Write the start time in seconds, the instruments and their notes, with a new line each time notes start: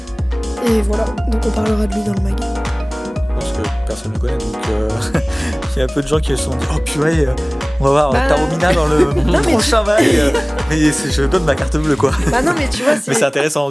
Already playing: analog synth pad B3 F4 C#5
0.07 sub bass G#1, closed hi-hat
0.19 kick, closed hi-hat
0.32 tine electric piano B3 C#4 F4 G#4, synth pluck A#4, clap
0.43 sub bass B1, open hi-hat, high conga
0.57 tine electric piano B3 C#4 F4 G#4, closed hi-hat
0.68 tine electric piano B3 C#4 F4 G#4, kick, clap, closed hi-hat
0.82 sub bass A#1, muted conga
0.92 analog synth pad G#3 D4 B4, tine electric piano B3 D4 G#4 B4, open hi-hat
1.07 closed hi-hat, high conga
1.18 sub bass A#1, synth pluck F5, kick, closed hi-hat
1.31 tine electric piano B3 D4 G#4 A#4
1.42 open hi-hat, muted conga, low conga
1.56 sub bass A#2, tine electric piano B3 D4 G#4 A#4, synth pluck F5, closed hi-hat
1.67 kick, clap, closed hi-hat
1.81 sub bass F1
1.92 synth pluck F5, open hi-hat, muted conga
2.06 sub bass A#2, closed hi-hat
2.17 sub bass A#2, kick, closed hi-hat
2.30 tine electric piano B3 D4 G#4 A#4
2.41 sub bass A#1, synth pluck F5, open hi-hat, high conga
2.55 tine electric piano B3 D4 G#4 A#4, closed hi-hat
2.66 tine electric piano B3 D4 G#4 A#4, kick, clap, closed hi-hat
2.80 synth pluck D#5, muted conga
2.91 tine electric piano B3 D#4 F#4 A#4, analog synth pad F#4 B4, open hi-hat
3.05 closed hi-hat, muted conga, high conga
3.16 sub bass G#1, synth pluck D#5, kick, closed hi-hat
3.29 tine electric piano B3 D#4 F#4 G#4
3.41 synth pluck C#5, open hi-hat, low conga
3.54 sub bass G#2, tine electric piano B3 D#4 F#4 G#4, closed hi-hat
3.65 synth pluck F5, kick, clap, closed hi-hat
3.79 sub bass D#1
3.90 open hi-hat, muted conga, high conga
4.04 sub bass G#2, closed hi-hat
4.15 kick, closed hi-hat
4.28 tine electric piano B3 D#4 F#4 G#4, synth pluck A#4, clap, muted conga
4.40 sub bass F#1, open hi-hat, high conga
4.53 tine electric piano B3 D#4 F#4 G#4, closed hi-hat
4.64 tine electric piano B3 D#4 F#4 G#4, kick, clap, closed hi-hat
4.79 muted conga
4.89 sub bass G#2, tine electric piano B3 D#4 F#4 A#4, open hi-hat
5.03 sub bass F#1, closed hi-hat, high conga
5.14 sub bass D#2, synth pluck C#5, kick, closed hi-hat, crash
5.27 tine electric piano A#3 C#4 D#4 F#4
5.39 open hi-hat, muted conga, low conga
5.52 sub bass D#1, tine electric piano A#3 C#4 D#4 F#4, synth pluck C#5, closed hi-hat
5.63 kick, clap, closed hi-hat
5.78 sub bass A#1
5.89 synth pluck D#5, open hi-hat, muted conga
6.02 sub bass D#1, closed hi-hat
6.13 sub bass D#1, kick, closed hi-hat
6.27 tine electric piano A#3 C#4 D#4 F#4, clap
6.38 sub bass D#2, synth pluck C#5, open hi-hat, high conga
6.52 tine electric piano A#3 C#4 D#4 F#4, closed hi-hat
6.63 tine electric piano A#3 C#4 D#4 F#4, kick, clap, closed hi-hat
6.77 synth pluck B4, muted conga
6.87 tine electric piano B3 C#4 F4 A#4, open hi-hat
7.01 closed hi-hat, muted conga, high conga
7.13 sub bass C#2, synth pluck B4, kick, closed hi-hat
7.26 tine electric piano B3 C#4 F4 G#4
7.38 synth pluck A#4, open hi-hat, low conga
7.51 sub bass G#1, tine electric piano B3 C#4 F4 G#4, closed hi-hat
7.62 synth pluck C#5, kick, clap, closed hi-hat
7.76 sub bass G#1
7.87 open hi-hat, muted conga
8.01 sub bass G#1, closed hi-hat
8.12 kick, closed hi-hat
8.25 tine electric piano B3 C#4 F4 G#4, synth pluck A#4
8.37 sub bass B1, open hi-hat, high conga
8.50 tine electric piano B3 C#4 F4 G#4, closed hi-hat
8.61 tine electric piano B3 C#4 F4 G#4, kick, clap, closed hi-hat
8.75 sub bass A#1, muted conga
8.86 tine electric piano B3 D4 G#4 B4, open hi-hat
9.00 closed hi-hat, high conga
9.11 sub bass A#1, synth pluck D5, kick, closed hi-hat
9.24 tine electric piano B3 D4 G#4 A#4
9.36 open hi-hat, muted conga, low conga
9.49 sub bass A#2, tine electric piano B3 D4 G#4 A#4, synth pluck D5, closed hi-hat
9.60 kick, clap, closed hi-hat
9.74 sub bass F1
9.85 synth pluck D5, open hi-hat, muted conga
9.99 sub bass A#2, closed hi-hat
10.10 sub bass A#2, kick, closed hi-hat
10.23 tine electric piano B3 D4 G#4 A#4, clap
10.35 sub bass A#1, synth pluck D5, open hi-hat, high conga
10.48 tine electric piano B3 D4 G#4 A#4, closed hi-hat
10.59 tine electric piano B3 D4 G#4 A#4, kick, clap, closed hi-hat
10.74 synth pluck B4, muted conga
10.84 tine electric piano B3 D#4 F#4 A#4, open hi-hat
10.98 closed hi-hat, muted conga, high conga
11.09 sub bass G#1, synth pluck B4, kick, closed hi-hat
11.23 tine electric piano B3 D#4 F#4 G#4
11.34 synth pluck A#4, open hi-hat, low conga
11.47 sub bass G#2, tine electric piano B3 D#4 F#4 G#4, closed hi-hat
11.59 synth pluck C#5, kick, clap, closed hi-hat
11.73 sub bass D#1
11.84 open hi-hat, muted conga, high conga
11.98 sub bass G#2, closed hi-hat
12.09 kick, closed hi-hat
12.22 tine electric piano B3 D#4 F#4 G#4, synth pluck G#4
12.33 sub bass F#1, open hi-hat, high conga
12.47 tine electric piano B3 D#4 F#4 G#4, closed hi-hat
12.58 tine electric piano B3 D#4 F#4 G#4, kick, clap, closed hi-hat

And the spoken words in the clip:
Et voilà, donc on parlera de lui dans le mag. Je pense que personne ne le connaît, donc euh, il y a peu de gens qui se sont dit Oh purée, euh, on va voir Bah, Taromina dans le mais prochain mag. euh, mais je donne ma carte bleue, quoi. Bah non, mais tu vois, Mais c'est intéressant.